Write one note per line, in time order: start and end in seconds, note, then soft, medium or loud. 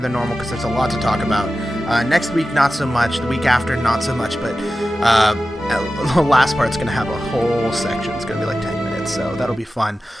0.00 0.10 E3 soft
0.00 0.29 A3 medium
0.00 0.10 C4 soft
0.00 0.75 G4 soft
0.00 0.98 A4 soft
0.04 2.75 D2 medium
0.04 2.83 D3 medium
0.04 2.75 G3 medium
0.04 4.15 A3 medium
0.04 2.76 A3 medium
0.04 2.76 D4 medium
0.04 0.52 G4 loud
0.04 2.75 D5 medium
0.04 1.40 D5 loud
0.04 0.51 G5 medium
0.04 0.55 G5 medium
0.30 2.11 A3 medium
0.52 1.88 D4 medium
0.52 1.44 F4 loud
0.52 1.44 F5 medium
0.52 1.46 F5 loud
0.77 1.21 G4 medium
0.99 1.44 A4 medium
1.23 1.66 G4 medium
1.44 1.89 E4 medium
1.44 2.83 A4 medium
1.44 1.89 E5 loud
1.44 1.89 E5 medium
1.44 6.63 E5 loud
1.67 2.83 G4 medium
1.89 2.79 D4 loud
1.89 2.34 D4 medium
1.89 2.77 D5 medium
1.89 2.80 D5 medium
2.12 2.56 A3 medium
2.57 2.83 A3 medium
2.79 5.55 E2 medium
2.79 5.63 E3 medium
2.79 5.55 G#3 medium
2.79 3.69 B3 loud
2.79 5.56 B3 medium
2.79 5.60 G#4 medium
2.79 3.73 B4 medium
2.79 3.72 B4 medium
2.79 5.55 B4 medium
3.03 4.89 B3 medium
3.26 4.66 E4 medium
3.48 3.94 G#4 medium
3.71 4.19 E4 loud
3.71 4.21 E5 medium
3.71 4.19 E5 medium
4.18 4.67 D4 loud
4.18 5.59 G#4 medium
4.18 5.63 B4 medium
4.18 4.67 D5 medium
4.44 5.63 G#4 medium
4.66 5.13 E4 medium
4.66 5.59 G#4 loud
4.66 5.58 G#5 medium
4.66 5.31 G#5 loud
4.90 5.35 B3 medium
5.14 5.63 E4 medium
5.36 5.62 B3 medium
5.58 8.25 D2 medium
5.58 8.33 D3 medium
5.58 9.58 G3 medium
5.58 8.11 D4 medium
5.58 9.58 A4 medium
5.58 6.03 B4 loud
5.58 8.26 D5 medium
5.58 6.06 B5 loud
5.58 6.03 B5 loud
5.81 7.61 A3 medium
6.04 7.38 D4 medium
6.04 6.94 A4 medium
6.04 6.95 A5 medium
6.04 6.94 A5 medium
6.94 7.39 G4 medium
6.94 8.32 D5 loud
6.94 7.41 G5 medium
6.94 7.39 G5 loud
7.39 7.84 D4 medium
7.39 8.29 F4 loud
7.39 8.29 F5 medium
7.39 8.31 F5 medium
7.86 8.34 D4 medium
8.08 9.58 A3 medium
8.28 9.58 A1 medium
8.28 9.58 A2 medium
8.28 9.58 C4 medium
8.28 9.58 E4 loud
8.28 9.58 C5 medium
8.28 9.58 E5 loud
8.53 9.58 E3 medium
8.76 9.58 C4 medium
9.20 9.58 C5 medium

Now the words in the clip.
than normal because there's a lot to talk about. Uh, next week, not so much. The week after, not so much. But uh, the last part's going to have a whole section. It's going to be like 10 minutes, so that'll be fun.